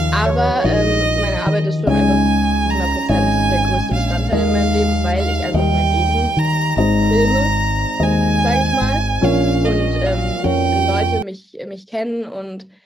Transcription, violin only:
Already playing: F5
0.26 C#5
0.65 D#5
1.88 G#5
2.70 A#5
3.11 G#5
3.94 F5
4.34 F5
5.17 F5
5.57 G5
6.39 A#5
6.78 A#5
8.02 G#5
9.24 F5
9.65 D#5
10.06 F5
10.46 G5

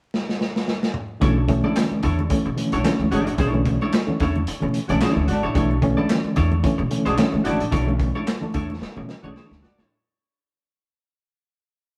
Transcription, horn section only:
2.72 A3 C#4 F#4 C#5
3.11 A3 C#4 F#4 C#5
4.88 A3 C#4 F#4 C#5
5.28 A3 D4 F#4 D5
7.06 A3 D4 F#4 D5
7.45 A3 D4 F#4 D5
9.23 A3 D4 F#4 D5
9.62 A3 D4 F#4 D5

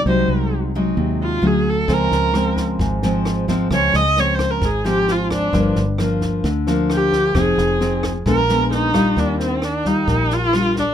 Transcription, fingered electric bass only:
0.06 C2
0.28 C2
0.97 D#2
1.43 D2
1.88 C#2
2.12 C#2
2.80 G#1
3.71 C#2
3.94 C#2
4.62 G#1
5.53 G1
5.76 G1
6.44 D2
7.35 F1
7.58 F1
8.26 A#1
9.17 D#2
10.08 A#1

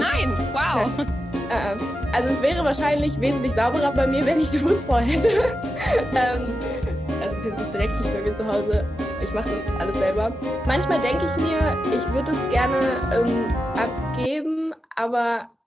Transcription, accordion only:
Already playing: F5
0.14 D#5
0.39 F5
0.59 D#5
1.34 C#5
1.56 D#5
1.94 F5
2.05 D#5
3.30 C#5
3.51 D#5
3.75 F5
3.96 F5
4.21 C5
4.45 C#5
5.16 F5
5.37 F5
5.84 D#5
6.28 C5
6.34 A#4
7.08 C#5
7.31 D#5
7.51 G5
7.57 F5
7.74 F5
7.80 D#5
8.05 C#5
8.27 C5
8.98 C#5
9.18 D#5
9.44 D#5
9.66 G#4
10.45 D#4
10.66 C#4
11.41 G#4
11.62 G#4
11.88 F4
12.10 D#4
12.35 G#4
12.57 F#4
12.82 F4
13.33 D#4
13.53 C4
13.79 F4
14.01 D#4

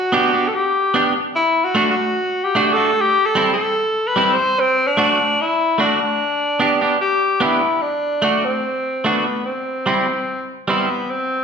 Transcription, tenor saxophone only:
Already playing: F#4
0.48 A4
0.54 G4
1.36 E4
1.64 F#4
1.91 F#4
2.44 G4
2.73 A4
3.01 G4
3.26 A4
3.53 A4
4.07 B4
4.33 C5
4.60 C4
4.87 D4
5.41 E4
5.81 D4
7.01 G4
7.42 E4
7.82 D4
8.45 C4
9.05 B3
9.46 C4
10.68 B3
11.10 C4

